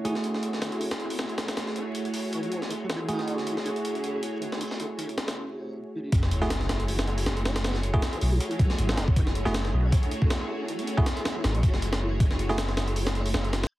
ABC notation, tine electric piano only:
X:1
M:4/4
L:1/16
Q:"Swing 16ths" 1/4=158
K:F#m
V:1 name="Tine electric piano"
[A,EFG]16- | [A,EFG]16 | [A,EFG]16- | [A,EFG]16 |
z3 [A,EFG] z12 | z3 [A,EFG] z12 | z3 [A,EFG] z12 | z3 [A,EFG] z12 |
z3 [A,EFG] z12 |]